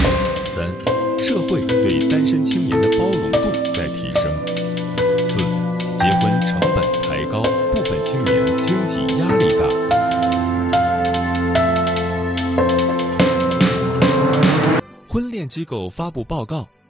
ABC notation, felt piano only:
X:1
M:4/4
L:1/8
Q:"Swing 16ths" 1/4=146
K:Am
V:1 name="Felt piano"
c4 c4 | B3 z2 A3 | d4 d4 | B3 z2 g3 |
c4 c4 | B3 z2 A3 | f4 f4 | e3 z2 c3 |
[Cc]4 [Cc]4 |]